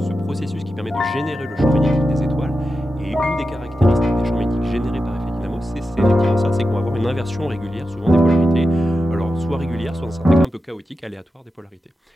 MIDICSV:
0, 0, Header, 1, 2, 480
1, 0, Start_track
1, 0, Key_signature, -2, "minor"
1, 0, Tempo, 758534
1, 1052, Time_signature, 3, 2, 24, 8
1, 1526, Tempo, 728155
1, 3446, Tempo, 714286
1, 4406, Tempo, 688073
1, 5366, Tempo, 726392
1, 6897, End_track
2, 0, Start_track
2, 0, Title_t, "Grand piano"
2, 0, Program_c, 0, 0
2, 0, Control_c, 0, 64, 127
2, 0, Note_on_c, 0, 43, 39
2, 0, Note_on_c, 0, 53, 37
2, 0, Note_on_c, 0, 58, 35
2, 0, Note_on_c, 0, 60, 37
2, 0, Note_on_c, 0, 69, 38
2, 573, Note_on_c, 0, 77, 33
2, 597, Note_on_c, 0, 82, 37
2, 614, Note_on_c, 0, 84, 35
2, 634, Note_on_c, 0, 93, 34
2, 1003, Note_on_c, 0, 36, 43
2, 1008, Note_on_c, 0, 51, 38
2, 1011, Note_off_c, 0, 43, 0
2, 1012, Note_off_c, 0, 58, 0
2, 1015, Note_off_c, 0, 53, 0
2, 1022, Note_on_c, 0, 58, 34
2, 1023, Note_off_c, 0, 60, 0
2, 1027, Note_off_c, 0, 77, 0
2, 1027, Note_on_c, 0, 62, 39
2, 1028, Note_off_c, 0, 69, 0
2, 1035, Note_on_c, 0, 72, 36
2, 1039, Note_off_c, 0, 82, 0
2, 1047, Note_off_c, 0, 84, 0
2, 1057, Note_off_c, 0, 93, 0
2, 1062, Control_c, 0, 64, 0
2, 1148, Control_c, 0, 64, 127
2, 2003, Note_on_c, 0, 75, 33
2, 2019, Note_on_c, 0, 82, 35
2, 2043, Note_on_c, 0, 86, 36
2, 2062, Note_on_c, 0, 96, 39
2, 2426, Note_off_c, 0, 36, 0
2, 2429, Note_off_c, 0, 51, 0
2, 2436, Note_off_c, 0, 58, 0
2, 2439, Note_off_c, 0, 62, 0
2, 2442, Note_off_c, 0, 72, 0
2, 2447, Note_on_c, 0, 34, 49
2, 2448, Note_off_c, 0, 75, 0
2, 2453, Note_on_c, 0, 53, 42
2, 2456, Note_off_c, 0, 82, 0
2, 2463, Note_on_c, 0, 58, 41
2, 2469, Note_off_c, 0, 86, 0
2, 2471, Note_on_c, 0, 62, 39
2, 2478, Note_off_c, 0, 96, 0
2, 2481, Note_on_c, 0, 72, 37
2, 2489, Control_c, 0, 64, 0
2, 2568, Control_c, 0, 64, 127
2, 3888, Note_off_c, 0, 34, 0
2, 3888, Note_on_c, 0, 43, 52
2, 3891, Note_off_c, 0, 53, 0
2, 3896, Note_off_c, 0, 58, 0
2, 3899, Note_on_c, 0, 55, 46
2, 3901, Note_off_c, 0, 62, 0
2, 3905, Note_off_c, 0, 72, 0
2, 3909, Note_on_c, 0, 58, 42
2, 3916, Note_on_c, 0, 65, 47
2, 3925, Note_on_c, 0, 72, 47
2, 3942, Control_c, 0, 64, 0
2, 4035, Control_c, 0, 64, 127
2, 5317, Note_off_c, 0, 43, 0
2, 5319, Note_off_c, 0, 55, 0
2, 5323, Note_on_c, 0, 40, 54
2, 5328, Note_off_c, 0, 58, 0
2, 5329, Note_on_c, 0, 55, 43
2, 5331, Note_off_c, 0, 65, 0
2, 5336, Note_off_c, 0, 72, 0
2, 5340, Note_on_c, 0, 59, 44
2, 5354, Note_on_c, 0, 64, 48
2, 5363, Note_on_c, 0, 74, 45
2, 5377, Control_c, 0, 64, 0
2, 5453, Control_c, 0, 64, 127
2, 6759, Note_off_c, 0, 40, 0
2, 6765, Note_off_c, 0, 55, 0
2, 6769, Note_on_c, 0, 40, 60
2, 6770, Note_off_c, 0, 59, 0
2, 6773, Note_on_c, 0, 57, 44
2, 6777, Note_off_c, 0, 64, 0
2, 6781, Note_off_c, 0, 74, 0
2, 6783, Note_on_c, 0, 61, 45
2, 6794, Note_on_c, 0, 66, 43
2, 6804, Note_on_c, 0, 73, 49
2, 6820, Control_c, 0, 64, 0
2, 6896, Control_c, 0, 64, 127
2, 6897, Note_off_c, 0, 40, 0
2, 6897, Note_off_c, 0, 57, 0
2, 6897, Note_off_c, 0, 61, 0
2, 6897, Note_off_c, 0, 66, 0
2, 6897, Note_off_c, 0, 73, 0
2, 6897, End_track
0, 0, End_of_file